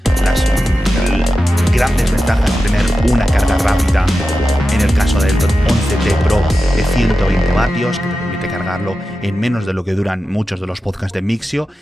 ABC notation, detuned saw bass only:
X:1
M:4/4
L:1/16
Q:"Swing 16ths" 1/4=149
K:Fm
V:1 name="Detuned saw bass" clef=bass
z4 z F,,,2 A,,,2 z4 F,,2 F,,- | F,, F,,,4 z4 F,,,3 z4 | z4 z D,,2 F,,2 z4 D,,2 D,,- | D,, D,,4 E,,4 D,,3 z4 |
z16 | z16 |]